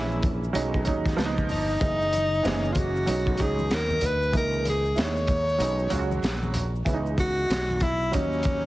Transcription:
Already playing: A#1 E3 G#3 A#3 C#4 E4
0.12 maracas
0.23 kick, closed hi-hat, low conga, maracas
0.44 maracas
0.53 B1 F#3 G#3 C#4 D#4, closed hi-hat, maracas
0.74 kick, maracas
0.85 D#2 F#3 G#3 C#4 D#4, kick, closed hi-hat, maracas
1.06 kick, snare, high conga, maracas
1.17 C#2 F3 A#3 B3 C#4, snare, closed hi-hat, maracas
1.25 D#4
1.38 kick, high conga, maracas
1.49 G1 D#4, open hi-hat, low conga, maracas
1.70 maracas
1.79 F#1 E3 G#3 A#3 D#4, kick, closed hi-hat, maracas
2.02 maracas
2.13 closed hi-hat, high conga, maracas
2.34 maracas
2.43 F#1 E3 G#3 A#3 C4, snare, closed hi-hat, maracas
2.52 C#4
2.65 maracas
2.72 F4, kick, closed hi-hat, low conga, maracas
2.79 F#4
2.96 maracas
3.06 B1 F#3 G#3 C#4 D#4, closed hi-hat, maracas
3.27 kick, maracas
3.37 C#2 F#3 G#3 C#4 D#4, kick, closed hi-hat, maracas
3.42 G#4
3.59 high conga, maracas
3.70 D#2 A#4, snare, closed hi-hat, maracas
3.90 high conga, maracas
4.01 D2, closed hi-hat, low conga, maracas
4.05 B4
4.22 maracas
4.32 C#2 E3 G#3 A#3 D#4, kick, closed hi-hat, maracas
4.37 A#4
4.53 maracas
4.65 G#4, closed hi-hat, high conga, maracas
4.86 maracas
4.96 D#2 G#3 A#3 D4 E4, snare, closed hi-hat, maracas
5.01 D#4 C#5
5.17 maracas
5.27 kick, closed hi-hat, low conga, maracas
5.49 maracas
5.58 B1 F#3 G#3 C#4 D#4, closed hi-hat, maracas
5.79 maracas
5.90 C#2 F#3 G#3 C#4 F4, closed hi-hat, low conga, maracas
5.99 F#4
6.11 high conga, maracas
6.23 A#1, snare, closed hi-hat, maracas
6.43 high conga, maracas
6.54 closed hi-hat, low conga, maracas
6.76 maracas
6.85 C#2 E3 G#3 B3 C#4, kick, closed hi-hat, maracas
6.94 D#4
7.06 maracas
7.18 F#4, kick, closed hi-hat, high conga, maracas
7.39 maracas
7.50 B1, snare, closed hi-hat, high conga, maracas
7.70 high conga, maracas
7.80 E4, kick, closed hi-hat, low conga, maracas
8.02 maracas
8.12 D#2 F#3 A#3 C#4 D#4, kick, closed hi-hat, maracas
8.33 maracas
8.43 kick, closed hi-hat, maracas

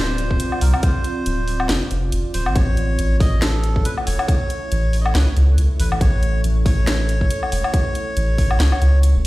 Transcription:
Already playing: D1 C4 F4 C5 D5
0.18 closed hi-hat
0.31 kick
0.40 closed hi-hat
0.52 low woodblock
0.61 C2 A#4, open hi-hat
0.74 low woodblock
0.82 C5, kick, closed hi-hat
1.04 closed hi-hat
1.26 D1, closed hi-hat
1.48 open hi-hat
1.60 low woodblock
1.69 F1, snare, closed hi-hat
1.91 F1, closed hi-hat
2.12 F1, closed hi-hat
2.34 D1 C5, open hi-hat
2.46 A1, low woodblock
2.55 A3 E4 C#5, kick, closed hi-hat
2.77 closed hi-hat
2.99 A1, closed hi-hat
3.20 D#5, kick, open hi-hat
3.42 A4, snare, closed hi-hat
3.64 closed hi-hat
3.76 kick
3.85 B4, closed hi-hat
3.98 low woodblock
4.06 E1 C#5, open hi-hat
4.19 low woodblock
4.28 kick, closed hi-hat
4.50 closed hi-hat
4.72 A1, closed hi-hat
4.93 open hi-hat
5.01 D#5
5.06 low woodblock
5.10 C#5
5.15 C#2, snare, closed hi-hat
5.19 B4
5.29 C#5
5.37 C#2, closed hi-hat
5.58 C#2, closed hi-hat
5.79 A1 B4, open hi-hat
5.92 A1, low woodblock
6.01 C#5, kick, closed hi-hat
6.23 closed hi-hat
6.44 A1, closed hi-hat
6.66 C#5, kick, open hi-hat
6.87 snare, closed hi-hat
7.09 closed hi-hat
7.21 kick
7.31 closed hi-hat
7.43 low woodblock
7.52 E1, open hi-hat
7.64 low woodblock
7.74 kick, closed hi-hat
7.95 closed hi-hat
8.17 A1, closed hi-hat
8.38 kick, open hi-hat
8.51 low woodblock
8.60 C#2, snare, closed hi-hat
8.72 low woodblock
8.81 C#2, closed hi-hat
9.03 closed hi-hat
9.15 E1

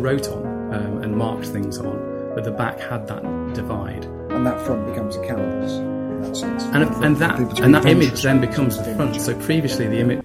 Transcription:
Already playing: D#2 A#2 F#3 F#4 A#4
0.00 C5
0.09 G#3
0.23 D#5
0.44 A#3 F#5
0.69 D#5
0.92 C5
1.13 G#2 B3
1.38 D#3
1.61 F#4
1.83 C#4 G#4
2.07 B4
2.30 D#5
2.54 F#5
2.79 D#5
3.03 B4
3.24 E2 B3
3.51 B2
3.73 E4
3.97 G#4
4.19 B4
4.30 D#4
4.44 D#5
4.66 F#2 C#4
4.90 F4
5.15 A#4 C#5
5.37 G#2 C4
5.62 D#3
5.85 D#4
6.09 G#4
6.33 C5
6.43 A#3
6.57 G5
6.81 A#1 A3
7.07 D4
7.33 D5 F5
7.57 B1 F#4
7.83 F#2
8.08 F#4
8.29 E4 A4
8.55 C#5
8.77 E5
9.00 A2 D4
9.24 G4
9.49 B4 E5
9.71 G2 C4
9.97 D3

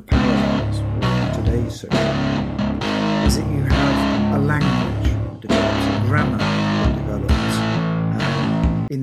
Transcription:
0.11 C#1 C#2 G#2 C#3, kick, open hi-hat
0.35 snare
0.56 C#1 C#2 G#2
1.01 B1 B2 F#3, open hi-hat
1.24 C#1 C#2 G#2
1.47 kick
1.91 C#1 C#2 G#2 C#3, snare, open hi-hat
2.36 C#1 C#2 G#2
2.59 C#1 C#2 G#2
2.80 G#1 G#2 D#3 G#3, open hi-hat
3.25 C#1 C#2 G#2, kick
3.69 C#1 C#2 G#2 C#3, kick, open hi-hat
4.14 C#1 C#2 G#2
4.59 B1 B2 F#3, open hi-hat
4.81 C#1 C#2 G#2
5.05 kick
5.49 C#1 C#2 G#2 C#3, snare, open hi-hat
5.94 C#1 C#2 G#2
6.16 C#1 C#2 G#2
6.38 G#1 G#2 D#3 G#3, open hi-hat
6.84 C#1 C#2 G#2, kick
7.28 A1 A2 E3 A3, kick, crash
7.73 A1 A2 E3
8.18 F#1 F#2 C#3, open hi-hat
8.41 A1 A2 E3
8.64 kick

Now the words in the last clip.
parallels with today's social media, is that you have a language that develops, a grammar that develops um, in